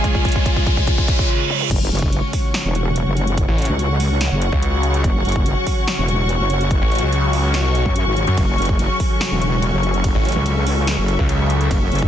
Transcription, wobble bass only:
1.71 F#1
1.92 F#1
2.65 E1
3.07 F#1
3.69 C#2
4.32 F#1
5.04 F#1
5.25 F#1
5.98 E1
6.40 F#1
7.86 F#2
8.07 G#1
8.38 F#1
8.58 F#1
9.32 E1
9.73 F#1
10.36 C#2
10.98 F#1
11.71 F#1
11.92 F#1

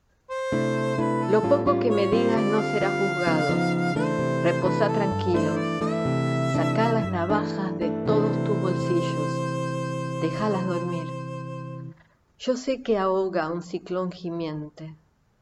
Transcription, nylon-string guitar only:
0.52 C3 A3 D4 E4
0.98 A3 D4 E4
1.43 A2 G3 C#4 F4
1.66 G3 C#4 F4
2.12 G3 C4 F4
2.35 D3
2.80 G3 C4 F4
3.26 C#3 F3 B3 D#4
3.49 F3 B3 D#4
3.95 E3 A3 D4
4.19 C3
4.64 E3 A3 D4
5.11 G2
5.34 E3 A3 D4
5.81 E3 A3 D4
6.05 C3
6.54 E3 A3 D4
7.03 G2
7.29 E3 A3 D4
7.81 E3 A3 D4
8.05 C3 E3
8.10 A3 D4

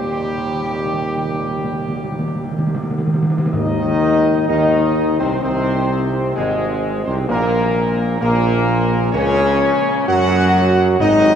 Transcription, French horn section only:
Already playing: G3
3.53 D#4
4.48 D#4
5.19 C4
5.42 C4
6.35 G#3
7.05 C4
7.28 A#3
8.20 A#3
9.15 C#4
10.08 F#4
11.00 D#4

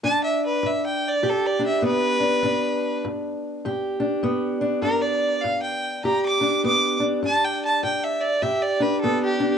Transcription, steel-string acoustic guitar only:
0.03 G2 D4
0.63 G2
1.23 G2 G4
1.59 D4
1.82 G2 B3
2.20 D4
2.43 G2 D4
3.05 G2
3.65 G2 G4
4.00 D4
4.23 G2 B3
4.61 D4
4.82 G2 D4
5.44 G2
6.04 G2 G4
6.41 D4
6.64 G2 B3
7.00 D4
7.23 G2 D4
7.83 G2
8.42 G2 G4
8.80 D4
9.03 G2 B3
9.40 D4

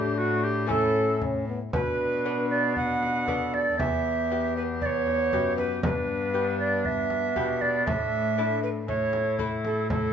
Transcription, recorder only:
Already playing: G4
0.18 F#4
0.44 G4
0.69 A4
1.73 B4
2.51 D5
2.76 F#5
3.54 D5
3.79 E5
4.57 B4
4.82 D5
4.86 C#5
5.58 B4
5.84 B4
6.60 D5
6.86 E5
7.61 D5
7.87 E5
8.63 B4
8.88 C#5
9.66 A4
9.90 A4

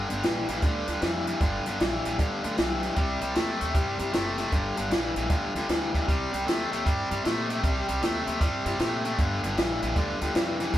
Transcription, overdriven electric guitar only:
0.09 G2 D3
0.24 G2 E3
0.49 G2 E3
0.63 G2 D3
0.88 G2 D3
1.02 G2 E3
1.27 G2 E3
1.42 G2 D3
1.67 G2 D3
1.80 G2 E3
2.04 G2 E3
2.18 G2 D3
2.43 G2 D3
2.57 G2 E3
2.82 G2 E3
2.96 C3 G3
3.21 C3 G3
3.35 C3 A3
3.60 C3 A3
3.74 C3 G3
3.99 C3 G3
4.13 C3 A3
4.37 C3 A3
4.52 G2 D3
4.77 G2 D3
4.90 G2 E3
5.16 G2 E3
5.29 G2 D3
5.55 G2 D3
5.69 G2 E3
5.94 G2 E3
6.08 C3 G3
6.32 C3 G3
6.47 C3 A3
6.72 C3 A3
6.85 C3 G3
7.11 C3 G3
7.24 C3 A3
7.49 C3 A3
7.63 C3 G3
7.88 C3 G3
8.02 C3 A3
8.26 C3 A3
8.40 C3 G3
8.65 C3 G3
8.79 C3 A3
9.04 C3 A3
9.17 G2 D3
9.43 G2 D3
9.57 G2 E3
9.82 G2 E3
9.96 G2 D3
10.21 G2 D3
10.34 G2 E3
10.60 G2 E3
10.74 G2 D3

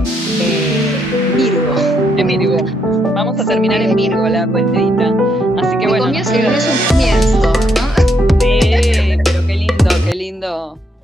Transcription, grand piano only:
0.04 E4 E5
0.26 A3 A4
0.47 G3 G4
0.69 A3 A4
1.12 B3 B4
1.33 G3 G4
1.54 B3 B4
1.76 D4 D5
1.97 G3 G4
2.18 F#3 F#4
2.40 G3 G4
2.83 A3 A4
3.05 D4 D5
3.47 A3 A4
3.68 A3 A4
3.91 G3 G4
4.12 A3 A4
4.55 B3 B4
4.76 G3 G4
4.98 A3 A4
5.19 B3 B4
5.40 G3 G4
5.62 F#3 F#4
5.83 G3 G4
6.26 A3 A4
6.47 D4 D5
6.90 E4 E5
7.12 A3 A4
7.33 G3 G4
7.54 A3 A4
7.97 B3 B4
8.19 G3 G4
8.40 B3 B4

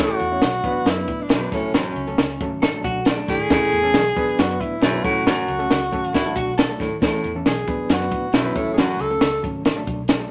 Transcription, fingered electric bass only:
Already playing: A1
0.20 E2
0.43 B1
0.64 A1
0.85 F#2
1.08 A2
1.29 B1
1.52 A1
1.74 A1
1.96 C#2
2.18 C#2
2.41 G#1
2.63 A1
2.85 B1
3.28 G#1
3.50 A1
3.72 E2
3.94 B1
4.16 A1
4.38 F#2
4.61 A2
4.82 B1
5.05 A1
5.27 A1
5.48 C#2
5.71 C#2
5.92 G#1
6.14 A1
6.36 B1
6.80 G#1
7.02 A1
7.24 E2
7.46 B1
7.67 A1
7.89 F#2
8.12 A2
8.33 B1
8.56 A1
8.77 A1
8.99 C#2
9.21 C#2
9.44 G#1
9.65 A1
9.87 B1

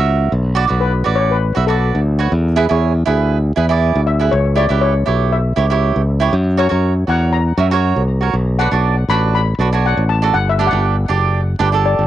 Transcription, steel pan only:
0.81 B4
1.16 C#5
1.31 B4
1.67 A4
4.07 E5
4.31 C#5
4.57 D5
4.81 C#5
5.33 E5
6.58 C#5
7.09 F#5
7.33 A#5
8.59 F#5
9.10 B5
9.35 B5
9.86 F#5
10.09 A5
10.34 F#5
10.49 E5
10.67 F#5
11.86 D5

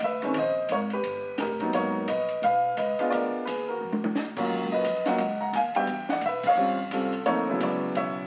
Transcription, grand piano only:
0.04 B4 E5
0.23 D#3 G#3 C4 C#4
0.38 C5 D#5
0.72 A#4 C#5
0.93 G4 B4
1.40 G4 A#4
1.60 F#3 A#3 B3 D#4
1.74 A#4 C#5
2.08 B4 D#5
2.44 B4 F5
2.77 B4 D#5
2.99 G#3 B3 D4 F4
3.10 A#4 D5
3.45 G#4 B4
3.68 F#4 A#4
4.37 F#3 A#3 C#4 F4
4.72 B4 D#5
5.06 F#3 A#3 C#4 F4 D#5 F#5
5.41 F#5 A#5
5.55 F5 G#5
5.75 G3 B3 D4 F#4 G5
5.79 E5
6.10 D5 F#5
6.26 B4 E5
6.47 C#5 F5
6.57 G3 C4 C#4 F4
6.92 G3 C4 C#4 F4 A4
7.26 F3 A#3 C4 D#4 A4 C#5
7.49 C#3 F#3 B3 E4
7.63 B4 D5
7.97 C#5 E5

